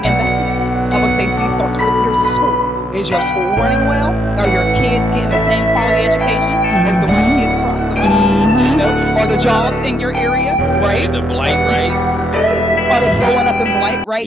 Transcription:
Already playing: B3
0.04 B1 B2 D3 F#3 D4 D5 F#5
0.92 B3 B4 F#5
1.37 D4
1.80 A4 B5
2.25 B4
3.12 B4 G5
3.56 A1 A2 B2 E3 A3 E4 C#5
4.45 E3 B4 F#5
4.88 A3
5.32 E4 A4 E5
5.77 A4 B4
6.21 E4 G5
6.64 A4
7.07 D1 D2 D3 F#3 A3 D5 F#5
7.96 A2 B4 A5
8.40 D3
8.83 A3 B3 A4 F#5
9.28 B4
9.72 A3
10.15 G5
10.57 E1 E2 E3 G3 G4 C#5
11.46 E3 B4 F#5
11.90 G3
12.34 B3 A4 E5
12.77 E4 B4
13.21 B3 G5
13.66 E4

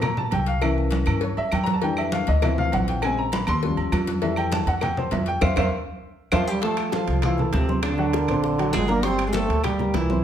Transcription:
Already playing: A#2
0.02 A#5, cowbell, high conga, low conga, low agogo, claves
0.17 A5, high conga, low conga
0.31 C2 G5, cowbell, high conga, low agogo
0.46 F5, cowbell, high conga
0.61 E3 A#3 C#4 E5, cowbell, high conga, low agogo, claves
0.78 high conga
0.91 cowbell, high conga, low agogo
1.06 G2 E3 A#3 C#4, cowbell, high conga, low agogo, claves
1.21 C#5, cowbell, high conga
1.37 G2 E5, high conga, low agogo
1.52 F2 G5, cowbell, high conga, low agogo, claves
1.63 A#5, cowbell, high conga
1.74 A5
1.82 E3 G3 A3 D4 G5, cowbell, high conga, low agogo
1.97 E5, high conga, low agogo, claves
2.12 F5, cowbell, high conga
2.27 D2 D#5, cowbell, high conga, low agogo
2.42 E3 F3 C4 E5, cowbell, high conga, low conga, low agogo, claves
2.58 F5, high conga, low conga
2.72 A#1 F#5, cowbell, high conga, low agogo
2.88 G5, cowbell, high conga
3.02 C#3 G#3 C4 G#5, cowbell, high conga, low agogo, claves
3.18 A#5, high conga
3.32 B5, cowbell, high conga, low agogo
3.47 D#2 C6, cowbell, high conga, low agogo, claves
3.63 F3 G3 C#4, cowbell, high conga
3.77 D#2, high conga, low agogo
3.92 F2, cowbell, high conga, low timbale, low agogo, claves
4.07 cowbell, high conga
4.21 E3 G3 A3 E5, cowbell, high conga, low agogo
4.36 G5, high conga, low agogo, claves
4.52 A5, cowbell, high conga
4.67 F2 F#5, cowbell, high conga, low agogo
4.81 G5, cowbell, high conga, low conga, low agogo, claves
4.97 C5, high conga, low conga
5.11 F2 E5, cowbell, high conga, low timbale, low agogo
5.26 G5, cowbell, high conga
5.41 F2 C5 E5 F5, cowbell, high conga, high timbale, claves
5.56 F2 C5 E5 F5, cowbell, high conga, high timbale, claves
6.32 F2 F3 F4 C5 E5 F5, cowbell, high conga, high timbale, claves
6.48 G3 G4
6.61 F3 A3 F4 A4 F5, high bongo, high conga, high timbale
6.77 high bongo, high conga, high timbale, claves
6.92 F3 A3 F4 A4 A5, high bongo, high conga, low timbale
7.08 C2, high conga, high timbale
7.22 E3 F3 E4 F4 F5, high bongo, high conga, low conga, high timbale, claves
7.38 A3 A4 A5, high bongo, high conga, low conga
7.53 D2 C3 C4, high bongo, low bongo, high conga, high timbale, low timbale
7.69 C4 C5 C6, high bongo, high conga
7.83 D3 D4, high bongo, high timbale, claves
7.98 F#3 F#4 F#5, high bongo, high conga
8.13 A#3 A#4 A#5, high bongo, high conga, high timbale, low timbale
8.28 A#1 C4 C5 C6, high conga, high timbale, claves
8.44 high bongo, high conga
8.58 F#3 F#4 F#5, high bongo, high conga, high timbale
8.73 G1 G#3 G#4, high bongo, low bongo, high conga, high timbale, low timbale, claves
8.88 A#3 D4 A#4 D5 D6, high bongo, high conga
9.03 G3 C4 G4 C5 G5, high bongo, high conga, high timbale
9.18 high bongo, high conga, high timbale, claves
9.27 G#3 G#4
9.33 A#2 A3 A4 C5 G5, high bongo, high conga, low timbale
9.48 D2, high conga, high timbale
9.64 G3 G4 G5, high bongo, high conga, low conga, high timbale, claves
9.79 A#3 A#4 A#5, high bongo, high conga, low conga
9.94 C2 E3 E4, high bongo, low bongo, high conga, high timbale, low timbale
10.10 C4 C5 C6, high bongo, high conga

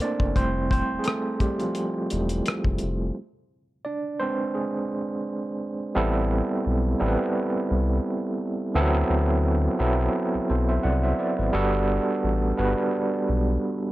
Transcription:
Already playing: A3 A#3 C4 D4 E4 A4 A#4 C5
0.00 D4 D5, closed hi-hat
0.20 F#1, kick
0.36 F1 G3 A3 C4 E4 C5, kick, closed hi-hat
0.71 C4 C5, kick, closed hi-hat
0.93 E1
0.99 G#4
1.04 A3 A4, cross-stick, closed hi-hat
1.40 G3 G4, kick, closed hi-hat
1.60 F3 F4, closed hi-hat
1.75 closed hi-hat
2.10 E1 G3 A3 E4, closed hi-hat
2.29 closed hi-hat
2.46 cross-stick, closed hi-hat
2.65 F1, kick
2.78 closed hi-hat
2.83 F1
3.85 D4 D5
4.20 G#3 C4 D4 B4 C5
4.55 G#3 G#4
5.95 A1 G3 B3 C4 E4 A4
6.66 B1
6.99 A1 G3 B3 C4 E4 A4
7.07 B4
7.71 C2
8.74 D2 E3 B3 C4 E4 A4
8.81 F#3
9.10 D2
9.79 B1 F#3 B3 C4 E4 A4
10.35 B1
10.50 B1 A4 C5
10.69 C5 E5
10.83 C2 D5 F#5
11.03 C5 E5
11.19 B4 D5
11.38 G#1 B4
11.53 G1 G3 B3 D4 F#4 A4
12.24 A1
12.57 G1 G3 B3 D4 F#4 B4
13.29 B1

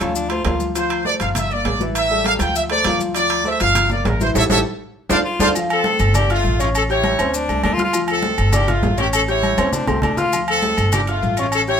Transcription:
Already playing: A4
0.00 D2 F3 C#4 F4 F5, high conga, high timbale, maracas
0.15 D4, high conga, maracas
0.30 A3 F4 A4 C5, high conga, high timbale, maracas
0.45 D2 F3 F4 F5, high conga, high timbale, low timbale, maracas
0.60 high conga, maracas
0.75 F3 F4 C5 F5, high conga, high timbale, maracas
0.90 high conga, high timbale, maracas
1.05 A3 A4 C5 D5, high conga, low timbale, maracas
1.20 G1 F3 F4 F5, high conga, high timbale, maracas
1.35 E5, high conga, low conga, high timbale, maracas
1.50 A#3 A#4 D5, high conga, maracas
1.65 A1, high conga, high timbale, low timbale, maracas
1.80 E3 E4 E5, high conga, maracas
1.95 E5, high conga, high timbale, maracas
2.10 G3 G4 A4, high conga, maracas
2.24 F5, high conga, high timbale, low timbale, maracas
2.39 D2 F3 F4 F5 G5, high conga, high timbale, maracas
2.55 E5, high conga, maracas
2.69 A3 A4 C5 D5, high conga, high timbale, maracas
2.84 D2 F3 F4 F5, high conga, high timbale, low timbale, maracas
2.99 high conga, maracas
3.15 F3 F4 D5 F5, high conga, high timbale, maracas
3.30 high conga, high timbale, maracas
3.44 A3 A4 C5 E5, high conga, low timbale, maracas
3.59 G1 F3 F4 F5, high conga, high timbale, maracas
3.75 high conga, low conga, high timbale, maracas
3.90 A#3 A#4 D5, high conga, low conga, maracas
4.05 A1 A#4, high conga, high timbale, low timbale, maracas
4.20 E3 E4 C5 E5, high conga, maracas
4.35 A1 E4 G4 A4 C#5 E5, high conga, high timbale, maracas
4.50 A1 E4 G4 A4 C#5 E5, high conga, high timbale, maracas
5.09 D2 D4 F4 A4 C5 D5 F5, high conga, high timbale, maracas
5.25 F4
5.39 D2 D4 F4 A4 C5 D5 F5, high conga, high timbale, maracas
5.55 F3 F4 F5, low agogo, maracas
5.70 C4 A4, high conga, low agogo, maracas
5.84 A3 A4 A5, high conga, maracas
5.99 G1, high conga, low agogo, maracas
6.14 A#3 D4 G4 D5 D6, high conga, low conga, low agogo, maracas
6.29 A3 F4 F5 F6, high conga, low agogo, maracas
6.44 A1, high conga, maracas
6.59 A3 C#4 F4 C#5 C#6, low agogo, maracas
6.74 C#4 A4, high conga, low agogo, maracas
6.89 E4 G4 C#5 G5 G6, high conga, maracas
7.04 high conga, low agogo, maracas
7.18 D2 C4 C#4 C5 C6, high conga, low agogo, maracas
7.34 D4, high conga, maracas
7.49 C2 A3 A4 A5, high conga, low agogo, maracas
7.63 D2 D4, high conga, low timbale, low agogo, maracas
7.73 F4
7.78 F4 F5 F6, high conga, maracas
7.84 F4
7.93 F3 F4 F5, high conga, low agogo, maracas
8.08 C4 A4, high conga, low agogo, maracas
8.23 A3 A4 A5, high conga, maracas
8.38 G1, high conga, low agogo, maracas
8.53 A#3 D4 G4 D5 D6, high conga, low conga, low agogo, maracas
8.68 A3 F4 F5 F6, high conga, low conga, low agogo, maracas
8.83 A1, high conga, low timbale, maracas
8.98 A#3 C#4 G4 C#5 C#6, low agogo, maracas
9.13 C#4 A4, low agogo, maracas
9.28 E4 G4 C#5 G5 G6, high conga, maracas
9.43 high conga, low agogo, maracas
9.58 D2 C4 C#4 C5 C6, high conga, low agogo, maracas
9.72 D4, low conga, maracas
9.87 C2 A3 C4 A4 A5, low conga, low agogo, maracas
10.02 D2 D4, low conga, low agogo, maracas
10.17 F4 F5 F6, low conga, maracas
10.32 F3 F4 F5, high conga, low agogo, maracas
10.47 C4 A4, high conga, low agogo, maracas
10.62 A3 A4 A5, high conga, maracas
10.78 G1, low agogo, maracas
10.92 A#3 D4 G4 D5 D6, high conga, low conga, low agogo, maracas
11.07 A3 F4 F5 F6, high conga, low agogo, maracas
11.22 A1, high conga, maracas
11.37 A3 C#4 F4 C#5 C#6, low agogo, maracas
11.52 C#4 A4, high conga, low agogo, maracas
11.67 E4 G4 C#5 G5 G6, high conga, maracas

